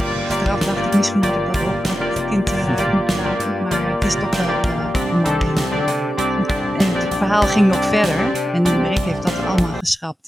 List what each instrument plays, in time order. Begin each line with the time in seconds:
0.00 slap bass G1, synth keys A#3 F4 G4 D5, kick, crash
0.30 slap bass G1, synth keys A#3 F4 G4 D5, closed hi-hat
0.46 kick
0.61 slap bass G1, snare, closed hi-hat
0.76 synth keys A#3 F4 G4 D5
0.92 slap bass G2, closed hi-hat
1.23 slap bass G1, synth keys A#3 F4 G4 D5, closed hi-hat
1.54 slap bass G1, synth keys A#3 F4 G4 D5, kick, closed hi-hat
1.85 slap bass F1, snare, closed hi-hat
2.00 synth keys A#3 F4 G4 D5
2.16 slap bass F1, closed hi-hat
2.47 slap bass G1, synth keys A#3 F4 G4 D5, kick, closed hi-hat
2.78 slap bass G1, synth keys A#3 F4 G4 D5, closed hi-hat
3.09 slap bass G1, snare, closed hi-hat
3.24 synth keys A#3 F4 G4 D5
3.40 slap bass G2, closed hi-hat
3.71 slap bass G1, synth keys A#3 F4 G4 D5, closed hi-hat
4.02 slap bass G1, synth keys A#3 F4 G4 D5 A#5, kick, closed hi-hat
4.32 slap bass F1, synth keys G5, snare, closed hi-hat
4.48 synth keys A#3 F4 G4 D5
4.64 slap bass A#1, synth keys F5, kick, closed hi-hat
4.94 slap bass C2, synth keys C4 D4 G4 D5, kick, closed hi-hat
5.24 slap bass C2, synth keys C4 D4 G4 A4, closed hi-hat
5.41 kick
5.57 slap bass C2, snare, closed hi-hat
5.71 synth keys C4 D4 G4 D5
5.87 slap bass C3, closed hi-hat
6.18 slap bass C2, synth keys C4 D4 G4 D5, closed hi-hat
6.48 slap bass C2, synth keys C4 D4 G4 D5, kick, closed hi-hat
6.80 slap bass A#1, snare, closed hi-hat
6.95 synth keys C4 D4 G4 D5
7.11 slap bass A#1, closed hi-hat
7.41 slap bass C2, synth keys C4 D4 G4 D5, kick, closed hi-hat
7.72 slap bass C2, synth keys C4 D4 G4 D5, closed hi-hat
8.03 slap bass C2, snare, closed hi-hat
8.18 synth keys C4 D4 G4 D5
8.34 slap bass C3, closed hi-hat
8.65 slap bass C2, synth keys C4 D4 G4 D5, closed hi-hat
8.96 slap bass C2, kick, closed hi-hat
9.27 slap bass A#1, synth keys C5 F5, snare, closed hi-hat
9.43 synth keys A4 D5
9.58 slap bass A#1, kick, closed hi-hat
9.74 synth keys G4 C5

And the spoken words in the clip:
Achteraf dacht ik, misschien had ik dat ook, had ik het kind eruit moeten laten. Maar het is toch wel uh, een mooie zin geworden, ja. En het verhaal ging nog verder. En Rick heeft dat allemaal geschrapt.